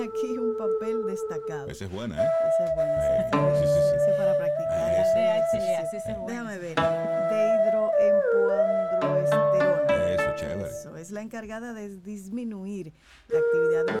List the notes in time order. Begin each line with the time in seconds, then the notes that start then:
Already playing: A2 A4
2.18 E5
2.77 E5
3.33 D3
3.37 D5
4.56 E5
6.77 E3
6.82 E5
7.93 D5
8.30 A#4
8.49 E5
9.01 D3 D5
9.32 A3
9.60 D4
9.89 E4
10.18 A4
13.31 A#4
13.88 A2
13.92 A4